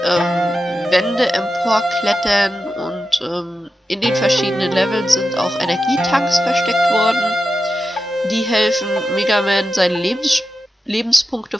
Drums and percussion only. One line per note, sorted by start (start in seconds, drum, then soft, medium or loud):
0.20 high woodblock medium
2.12 high woodblock soft
4.06 high woodblock medium
6.00 high woodblock soft
7.96 high woodblock medium
8.96 high woodblock soft
8.96 low woodblock soft
9.95 high woodblock soft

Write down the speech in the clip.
ähm, Wände emporklettern und ähm, in den verschiedenen Leveln sind auch Energietanks versteckt worden. Die helfen Mega Man seine Lebens Lebenspunkte